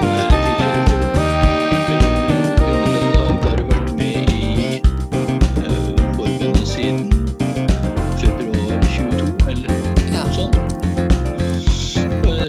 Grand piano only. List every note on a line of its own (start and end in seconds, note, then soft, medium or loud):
0.00 0.16 F3 medium
0.00 0.16 G3 medium
0.00 0.16 A#3 medium
0.00 0.17 D4 medium
0.00 0.17 G4 medium
0.16 0.30 F3 medium
0.16 0.29 G3 medium
0.16 0.29 A#3 medium
0.16 0.30 D4 medium
0.16 0.30 G4 medium
0.29 0.54 D#3 medium
0.29 0.55 G3 medium
0.29 0.55 A#3 medium
0.29 0.55 C4 medium
0.29 0.55 G4 loud
0.57 0.94 D#3 medium
0.57 0.95 G3 medium
0.57 0.95 A#3 medium
0.57 0.95 C4 medium
0.57 0.95 G4 medium
1.00 1.13 D#3 medium
1.00 1.14 G3 medium
1.00 1.14 A#3 medium
1.00 1.15 C4 medium
1.00 1.14 G4 medium
1.14 1.88 D#3 medium
1.14 1.88 G3 medium
1.14 1.88 A#3 medium
1.14 1.89 G4 medium
1.14 1.88 D5 medium
2.00 2.37 D#3 medium
2.00 2.37 G3 medium
2.00 2.37 A#3 medium
2.00 2.37 D4 medium
2.00 2.38 G4 medium
2.43 2.56 D#3 medium
2.43 2.56 G3 medium
2.43 2.56 A#3 medium
2.43 2.57 D4 medium
2.43 2.57 G4 medium
2.57 2.81 D#3 medium
2.57 2.82 G3 medium
2.57 2.82 A#3 medium
2.57 2.82 C4 medium
2.57 2.82 G4 medium
2.85 3.22 D#3 medium
2.85 3.22 G3 medium
2.85 3.22 A#3 medium
2.85 3.23 C4 medium
2.85 3.23 G4 medium
3.28 3.64 D#3 medium
3.28 3.64 G3 medium
3.28 3.65 A#3 medium
3.28 3.65 C4 medium
3.28 3.65 G4 medium
3.70 4.07 D#3 medium
3.70 4.07 G3 medium
3.70 4.07 A#3 medium
3.70 4.07 C4 medium
3.70 4.08 G4 medium
4.13 4.98 D#3 medium
4.13 4.98 G3 medium
4.13 4.99 A#3 medium
4.13 4.99 C4 medium
4.13 4.99 G4 medium
5.12 5.49 D#3 medium
5.12 5.49 G3 medium
5.12 5.49 A#3 medium
5.12 5.49 C4 medium
5.12 5.50 G4 medium
5.56 5.67 D#3 medium
5.56 5.68 G3 medium
5.56 5.68 A#3 medium
5.56 5.68 C4 medium
5.56 5.68 D#4 medium
5.69 5.94 D#3 medium
5.69 5.94 G3 medium
5.69 5.94 A#3 medium
5.69 5.94 C4 medium
5.69 5.94 G4 medium
5.97 6.34 D#3 medium
5.97 6.34 G3 medium
5.97 6.35 A#3 medium
5.97 6.35 C4 medium
5.97 6.35 G4 medium
6.40 7.25 D#3 medium
6.40 7.25 G3 medium
6.40 7.25 A#3 medium
6.40 7.26 C4 medium
6.40 7.26 G4 medium
7.40 7.68 A4 soft
7.40 7.67 F5 medium
7.68 7.83 G4 medium
7.68 7.83 D#5 medium
7.83 8.11 D#4 medium
7.83 8.11 C5 medium
7.95 8.57 D#3 medium
7.95 8.57 F3 medium
7.95 8.57 A3 medium
7.95 8.58 C4 medium
7.95 8.57 F4 loud
8.68 9.53 D#3 medium
8.68 9.53 F3 medium
8.68 9.53 A3 medium
8.68 9.54 C4 medium
8.68 9.54 F4 loud
9.67 10.04 D#3 medium
9.67 10.04 F3 medium
9.67 10.04 A3 medium
9.67 10.05 C4 medium
9.67 10.05 G4 medium
10.11 10.22 D#3 medium
10.11 10.23 F3 medium
10.11 10.23 A3 medium
10.11 10.23 C4 medium
10.11 10.24 F4 medium
10.24 10.49 D#3 medium
10.24 10.49 F3 medium
10.24 10.49 A3 medium
10.24 10.49 C4 medium
10.24 10.50 F4 medium
10.53 10.90 D#3 medium
10.53 10.90 F3 medium
10.53 10.90 A3 medium
10.53 10.91 C4 medium
10.53 10.91 F4 medium
10.95 11.81 D#3 medium
10.95 11.81 F3 medium
10.95 11.81 A3 medium
10.95 11.81 C4 medium
10.95 11.82 F4 medium
11.95 12.32 D#3 medium
11.95 12.32 F3 medium
11.95 12.32 A3 medium
11.95 12.33 C4 medium
11.95 12.33 F4 medium
12.38 12.44 D#3 medium
12.38 12.44 F3 medium
12.38 12.44 A3 medium
12.38 12.44 C4 medium
12.38 12.44 F4 medium